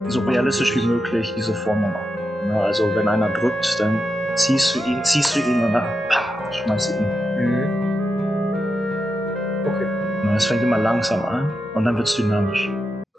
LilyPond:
<<
  \new Staff \with { instrumentName = "Clarinet" } { \time 3/4 \key bes \dorian \tempo 4 = 56 aes'8. bes'16 c''8 des''8 c''4 | des''4. f''8 ees''8 des''16 r16 | c''4 g'8 aes'8 bes'8. c''16 | des''4. bes'8 aes'8 g'16 r16 | }
  \new Staff \with { instrumentName = "Harp" } { \time 3/4 \key bes \dorian \tuplet 3/2 { <f, c'>8 <f c' aes'>8 <f c' aes'>8 <f c' aes'>8 <f c' aes'>8 <f c' aes'>8 <f c' aes'>8 <f c' aes'>8 <f c' aes'>8 } | \tuplet 3/2 { bes,,8 <f bes aes'>8 <f bes aes'>8 <f bes aes'>8 <f bes aes'>8 <f bes aes'>8 <f bes aes'>8 <f bes aes'>8 <f bes aes'>8 } | \tuplet 3/2 { c,8 <e g g'>8 <e g g'>8 <e g g'>8 <e g g'>8 <e g g'>8 <e g g'>8 <e g g'>8 <e g g'>8 } | \tuplet 3/2 { des,8 <f bes f'>8 <f bes f'>8 <f bes f'>8 <f bes f'>8 <f bes f'>8 c,8 <g c' e'>8 <g c' e'>8 } | }
>>